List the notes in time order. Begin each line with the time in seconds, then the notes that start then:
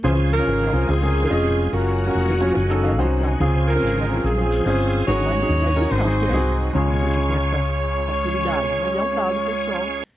0.04 C#2 C#3 F3 G#3 C4 C#4 F4 G#4 C5
0.32 F4 A#4
0.38 C#4 F4 G#4 C#5
0.47 G#1
0.73 C2 C#4 F4 G#4 C5
0.89 C#2 C4 F4 G#4
1.01 C#4 F4 G#4 A#4
1.30 F1 C4 C#4 F4 G#4 D#5
1.72 F#1 F#3 A#3 C#4 F4 F#4 A#4
2.06 C#4 F4 F#4 A#4
2.15 F1
2.40 C#4 F4 F#4 C#5
2.57 F#1 D#3 F#3
2.70 C#4 D#4 F#4 A4
2.83 F5
2.98 C2 C#4 D#4 F#4 C5 F#5
3.25 G#5
3.40 C#2 C#3 F3 C4 C#4 F4 G#4
3.68 F4 A#4
3.75 C4 C#4 F4 A#4
3.83 G#1
4.09 C4 C#4 F4 A#4
4.24 A#1 C4 F4 G#4
4.37 C4 C#4 F4 G#4
4.65 G1 C4 C#4 F4 G#4 C5
5.07 G#1 G#2 F#3 C#4 D#4 F#4 G#4 C#5
5.42 C#4 D#4 F#4 G#4
5.49 D#2
5.76 C#4 D#4 F#4 A#4
5.90 G#1 G#2 C4 D#4 F#4 C5
6.04 C4 D#4 F#4 G#4
6.32 C2 C4 D#4 F#4 G#4
6.73 C#2 G#3 C#4 F4 G#4 C#5